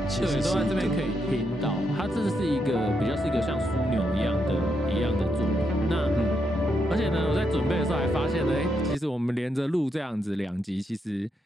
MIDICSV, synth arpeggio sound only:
0, 0, Header, 1, 2, 480
1, 0, Start_track
1, 0, Tempo, 491803
1, 42, Time_signature, 4, 2, 24, 8
1, 8734, End_track
2, 0, Start_track
2, 0, Title_t, "Synth arpeggio sound"
2, 0, Program_c, 0, 84
2, 42, Note_on_c, 0, 43, 79
2, 116, Note_off_c, 0, 43, 0
2, 163, Note_on_c, 0, 47, 79
2, 237, Note_off_c, 0, 47, 0
2, 283, Note_on_c, 0, 50, 95
2, 394, Note_off_c, 0, 50, 0
2, 403, Note_on_c, 0, 43, 76
2, 447, Note_off_c, 0, 43, 0
2, 522, Note_on_c, 0, 43, 84
2, 597, Note_off_c, 0, 43, 0
2, 641, Note_on_c, 0, 55, 79
2, 686, Note_off_c, 0, 55, 0
2, 762, Note_on_c, 0, 59, 100
2, 807, Note_off_c, 0, 59, 0
2, 881, Note_on_c, 0, 50, 99
2, 926, Note_off_c, 0, 50, 0
2, 1001, Note_on_c, 0, 54, 77
2, 1076, Note_off_c, 0, 54, 0
2, 1121, Note_on_c, 0, 47, 76
2, 1233, Note_off_c, 0, 47, 0
2, 1241, Note_on_c, 0, 55, 77
2, 1316, Note_off_c, 0, 55, 0
2, 1362, Note_on_c, 0, 47, 76
2, 1407, Note_off_c, 0, 47, 0
2, 1483, Note_on_c, 0, 47, 95
2, 1527, Note_off_c, 0, 47, 0
2, 1600, Note_on_c, 0, 50, 78
2, 1646, Note_off_c, 0, 50, 0
2, 1721, Note_on_c, 0, 55, 76
2, 1766, Note_off_c, 0, 55, 0
2, 1842, Note_on_c, 0, 50, 77
2, 1916, Note_off_c, 0, 50, 0
2, 1962, Note_on_c, 0, 38, 79
2, 2036, Note_off_c, 0, 38, 0
2, 2081, Note_on_c, 0, 42, 79
2, 2156, Note_off_c, 0, 42, 0
2, 2201, Note_on_c, 0, 45, 102
2, 2313, Note_off_c, 0, 45, 0
2, 2323, Note_on_c, 0, 38, 79
2, 2367, Note_off_c, 0, 38, 0
2, 2443, Note_on_c, 0, 38, 84
2, 2517, Note_off_c, 0, 38, 0
2, 2562, Note_on_c, 0, 50, 75
2, 2607, Note_off_c, 0, 50, 0
2, 2683, Note_on_c, 0, 54, 99
2, 2727, Note_off_c, 0, 54, 0
2, 2802, Note_on_c, 0, 45, 99
2, 2847, Note_off_c, 0, 45, 0
2, 2923, Note_on_c, 0, 48, 78
2, 2997, Note_off_c, 0, 48, 0
2, 3043, Note_on_c, 0, 42, 70
2, 3154, Note_off_c, 0, 42, 0
2, 3161, Note_on_c, 0, 38, 104
2, 3206, Note_off_c, 0, 38, 0
2, 3282, Note_on_c, 0, 57, 79
2, 3357, Note_off_c, 0, 57, 0
2, 3401, Note_on_c, 0, 38, 79
2, 3476, Note_off_c, 0, 38, 0
2, 3520, Note_on_c, 0, 42, 77
2, 3596, Note_off_c, 0, 42, 0
2, 3641, Note_on_c, 0, 45, 99
2, 3753, Note_off_c, 0, 45, 0
2, 3761, Note_on_c, 0, 38, 80
2, 3806, Note_off_c, 0, 38, 0
2, 3880, Note_on_c, 0, 38, 76
2, 3956, Note_off_c, 0, 38, 0
2, 4000, Note_on_c, 0, 50, 76
2, 4046, Note_off_c, 0, 50, 0
2, 4119, Note_on_c, 0, 54, 99
2, 4165, Note_off_c, 0, 54, 0
2, 4239, Note_on_c, 0, 45, 103
2, 4285, Note_off_c, 0, 45, 0
2, 4359, Note_on_c, 0, 48, 80
2, 4435, Note_off_c, 0, 48, 0
2, 4479, Note_on_c, 0, 42, 81
2, 4592, Note_off_c, 0, 42, 0
2, 4599, Note_on_c, 0, 38, 95
2, 4645, Note_off_c, 0, 38, 0
2, 4719, Note_on_c, 0, 57, 76
2, 4795, Note_off_c, 0, 57, 0
2, 4839, Note_on_c, 0, 38, 81
2, 4915, Note_off_c, 0, 38, 0
2, 4959, Note_on_c, 0, 42, 71
2, 5035, Note_off_c, 0, 42, 0
2, 5080, Note_on_c, 0, 45, 101
2, 5193, Note_off_c, 0, 45, 0
2, 5200, Note_on_c, 0, 38, 78
2, 5246, Note_off_c, 0, 38, 0
2, 5321, Note_on_c, 0, 38, 81
2, 5396, Note_off_c, 0, 38, 0
2, 5441, Note_on_c, 0, 50, 71
2, 5486, Note_off_c, 0, 50, 0
2, 5560, Note_on_c, 0, 54, 106
2, 5606, Note_off_c, 0, 54, 0
2, 5682, Note_on_c, 0, 45, 104
2, 5726, Note_off_c, 0, 45, 0
2, 5803, Note_on_c, 0, 48, 82
2, 5877, Note_off_c, 0, 48, 0
2, 5922, Note_on_c, 0, 42, 76
2, 6034, Note_off_c, 0, 42, 0
2, 6042, Note_on_c, 0, 38, 100
2, 6087, Note_off_c, 0, 38, 0
2, 6162, Note_on_c, 0, 57, 77
2, 6237, Note_off_c, 0, 57, 0
2, 6282, Note_on_c, 0, 38, 83
2, 6356, Note_off_c, 0, 38, 0
2, 6400, Note_on_c, 0, 42, 77
2, 6475, Note_off_c, 0, 42, 0
2, 6521, Note_on_c, 0, 45, 100
2, 6633, Note_off_c, 0, 45, 0
2, 6641, Note_on_c, 0, 38, 75
2, 6686, Note_off_c, 0, 38, 0
2, 6762, Note_on_c, 0, 38, 83
2, 6837, Note_off_c, 0, 38, 0
2, 6880, Note_on_c, 0, 50, 71
2, 6926, Note_off_c, 0, 50, 0
2, 7001, Note_on_c, 0, 54, 105
2, 7046, Note_off_c, 0, 54, 0
2, 7121, Note_on_c, 0, 45, 107
2, 7166, Note_off_c, 0, 45, 0
2, 7241, Note_on_c, 0, 48, 81
2, 7316, Note_off_c, 0, 48, 0
2, 7362, Note_on_c, 0, 42, 77
2, 7474, Note_off_c, 0, 42, 0
2, 7481, Note_on_c, 0, 38, 105
2, 7526, Note_off_c, 0, 38, 0
2, 7601, Note_on_c, 0, 57, 76
2, 7676, Note_off_c, 0, 57, 0
2, 7721, Note_on_c, 0, 38, 77
2, 7796, Note_off_c, 0, 38, 0
2, 7842, Note_on_c, 0, 42, 84
2, 7916, Note_off_c, 0, 42, 0
2, 7963, Note_on_c, 0, 45, 104
2, 8074, Note_off_c, 0, 45, 0
2, 8083, Note_on_c, 0, 38, 84
2, 8127, Note_off_c, 0, 38, 0
2, 8203, Note_on_c, 0, 38, 82
2, 8277, Note_off_c, 0, 38, 0
2, 8323, Note_on_c, 0, 50, 77
2, 8367, Note_off_c, 0, 50, 0
2, 8441, Note_on_c, 0, 54, 99
2, 8486, Note_off_c, 0, 54, 0
2, 8561, Note_on_c, 0, 45, 99
2, 8606, Note_off_c, 0, 45, 0
2, 8681, Note_on_c, 0, 48, 83
2, 8734, Note_off_c, 0, 48, 0
2, 8734, End_track
0, 0, End_of_file